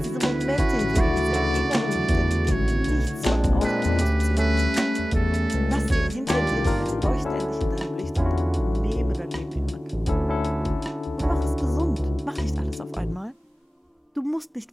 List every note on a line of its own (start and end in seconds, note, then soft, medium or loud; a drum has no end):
0.00 3.20 E3 medium
0.00 0.59 C#4 medium
0.00 0.98 D4 medium
0.00 0.59 E4 medium
0.00 3.20 E4 medium
0.00 0.60 F#4 medium
0.00 3.20 F#4 medium
0.00 maracas soft
0.04 closed hi-hat soft
0.20 0.54 D2 medium
0.20 finger snap medium
0.20 snare loud
0.20 closed hi-hat medium
0.20 maracas medium
0.23 1.02 B4 medium
0.23 finger snap medium
0.41 closed hi-hat medium
0.41 maracas soft
0.58 0.91 D3 medium
0.58 0.92 C#4 medium
0.58 0.92 E4 medium
0.58 0.92 F#4 medium
0.58 kick loud
0.58 closed hi-hat medium
0.58 maracas soft
0.79 0.99 A1 medium
0.79 closed hi-hat soft
0.79 maracas soft
0.95 1.63 D2 loud
0.95 1.30 C#3 medium
0.95 1.29 D3 medium
0.95 1.29 A3 medium
0.95 3.22 A3 medium
0.95 1.30 E4 medium
0.95 1.30 F#4 medium
0.95 kick loud
0.95 closed hi-hat medium
0.95 maracas medium
1.00 1.74 D5 loud
1.17 closed hi-hat soft
1.17 maracas soft
1.33 2.67 C#3 medium
1.33 2.66 D3 medium
1.33 2.67 A3 medium
1.33 2.67 E4 medium
1.33 2.67 F#4 medium
1.33 closed hi-hat medium
1.33 maracas medium
1.54 closed hi-hat soft
1.54 maracas medium
1.71 finger snap medium
1.71 snare loud
1.71 closed hi-hat medium
1.71 maracas medium
1.75 2.53 D5 loud
1.75 finger snap medium
1.91 closed hi-hat soft
1.91 maracas soft
1.95 2.01 E2 soft
2.09 2.51 E2 medium
2.09 kick medium
2.09 closed hi-hat medium
2.31 closed hi-hat soft
2.31 maracas soft
2.47 2.82 A1 loud
2.47 kick medium
2.47 closed hi-hat medium
2.47 maracas medium
2.52 3.26 C#5 medium
2.68 closed hi-hat soft
2.68 maracas soft
2.84 3.05 B1 medium
2.84 closed hi-hat medium
2.88 maracas soft
3.07 closed hi-hat soft
3.07 maracas soft
3.23 3.43 A#1 loud
3.23 3.57 A#2 medium
3.23 3.57 G#3 medium
3.23 3.99 G#3 medium
3.23 3.99 A#3 medium
3.23 3.57 C4 medium
3.23 3.99 D4 medium
3.23 3.58 D4 medium
3.23 finger snap medium
3.23 snare loud
3.23 closed hi-hat medium
3.23 maracas medium
3.27 finger snap medium
3.44 3.60 C2 medium
3.44 kick loud
3.44 closed hi-hat soft
3.44 maracas soft
3.61 3.95 A#2 medium
3.61 3.95 G#3 medium
3.61 3.95 C4 medium
3.61 3.96 D4 medium
3.61 4.35 B4 medium
3.61 closed hi-hat medium
3.61 maracas soft
3.82 4.04 E2 medium
3.82 closed hi-hat soft
3.82 maracas medium
3.99 4.67 D2 medium
3.99 6.25 G3 medium
3.99 4.33 A3 medium
3.99 6.25 A3 medium
3.99 6.25 C#4 medium
3.99 4.33 C#4 medium
3.99 4.34 G4 medium
3.99 closed hi-hat medium
3.99 maracas medium
4.20 closed hi-hat soft
4.20 maracas soft
4.37 5.70 A3 medium
4.37 5.71 C#4 medium
4.37 5.71 A4 medium
4.37 5.10 B4 loud
4.37 closed hi-hat medium
4.37 maracas soft
4.57 closed hi-hat soft
4.57 maracas medium
4.74 finger snap medium
4.74 snare loud
4.74 closed hi-hat medium
4.74 maracas medium
4.95 5.05 E2 soft
4.95 closed hi-hat soft
4.95 maracas soft
5.11 5.47 E2 medium
5.11 5.86 A4 medium
5.11 kick medium
5.11 closed hi-hat medium
5.34 closed hi-hat soft
5.34 maracas soft
5.50 closed hi-hat medium
5.50 maracas medium
5.54 5.86 C#2 loud
5.71 closed hi-hat soft
5.71 maracas soft
5.75 snare soft
5.88 6.09 D2 medium
5.88 6.07 C#5 loud
5.88 kick medium
5.88 closed hi-hat medium
5.92 maracas soft
6.10 closed hi-hat soft
6.10 maracas soft
6.27 6.47 D#2 loud
6.27 6.61 D#3 medium
6.27 7.03 D#3 medium
6.27 6.61 D4 medium
6.27 7.03 D4 medium
6.27 7.03 F4 medium
6.27 6.61 F4 medium
6.27 7.03 G4 medium
6.27 6.62 G4 medium
6.27 6.83 D5 loud
6.27 finger snap medium
6.27 snare loud
6.27 closed hi-hat medium
6.27 maracas medium
6.30 finger snap medium
6.47 6.65 C2 loud
6.47 closed hi-hat soft
6.47 maracas soft
6.64 6.84 G1 medium
6.64 6.99 D#3 medium
6.64 6.99 D4 medium
6.64 6.99 F4 medium
6.64 7.00 A#4 medium
6.64 kick loud
6.64 open hi-hat medium
6.64 maracas soft
6.86 7.03 A1 medium
6.86 closed hi-hat soft
6.86 maracas soft
7.02 7.70 D2 loud
7.02 7.22 D3 medium
7.02 7.22 C#4 medium
7.02 7.22 E4 medium
7.02 7.23 F#4 medium
7.02 kick loud
7.02 closed hi-hat medium
7.24 8.06 D3 medium
7.24 8.06 C#4 medium
7.24 8.06 E4 medium
7.24 8.07 A4 medium
7.40 closed hi-hat medium
7.61 kick medium
7.61 closed hi-hat soft
7.78 cross-stick loud
7.78 closed hi-hat medium
7.99 8.09 E2 soft
7.99 closed hi-hat soft
8.15 8.60 E2 medium
8.15 9.50 D3 medium
8.15 9.50 C#4 medium
8.15 9.51 E4 medium
8.15 8.25 F4 medium
8.15 kick medium
8.15 closed hi-hat medium
8.26 9.54 F#4 medium
8.38 closed hi-hat soft
8.54 closed hi-hat medium
8.58 8.90 A1 medium
8.75 closed hi-hat soft
8.92 closed hi-hat medium
8.96 9.13 B1 medium
9.15 closed hi-hat soft
9.31 9.42 C#2 soft
9.31 cross-stick loud
9.31 closed hi-hat medium
9.51 closed hi-hat soft
9.56 9.69 C#2 medium
9.69 closed hi-hat medium
9.89 10.06 A1 medium
9.89 closed hi-hat soft
10.06 10.74 D2 medium
10.06 10.25 D3 medium
10.06 10.26 C#4 medium
10.06 10.26 E4 medium
10.06 10.26 A4 medium
10.06 kick medium
10.06 closed hi-hat medium
10.28 11.10 D3 medium
10.28 11.10 C#4 medium
10.28 11.10 E4 medium
10.28 11.11 A4 medium
10.45 closed hi-hat medium
10.65 kick medium
10.65 closed hi-hat soft
10.82 cross-stick medium
10.82 closed hi-hat medium
11.03 11.13 C#2 soft
11.03 closed hi-hat soft
11.19 11.54 C#2 medium
11.19 12.54 C#4 medium
11.19 12.54 D4 medium
11.19 12.55 E4 medium
11.19 kick medium
11.19 closed hi-hat medium
11.23 12.55 F#4 medium
11.42 closed hi-hat soft
11.58 11.94 D2 medium
11.58 closed hi-hat soft
11.80 closed hi-hat soft
11.96 12.17 C#2 medium
11.96 closed hi-hat medium
12.19 closed hi-hat soft
12.35 12.70 D2 medium
12.35 cross-stick medium
12.35 closed hi-hat medium
12.56 closed hi-hat soft
12.73 closed hi-hat medium
12.94 13.10 A1 medium
12.94 closed hi-hat soft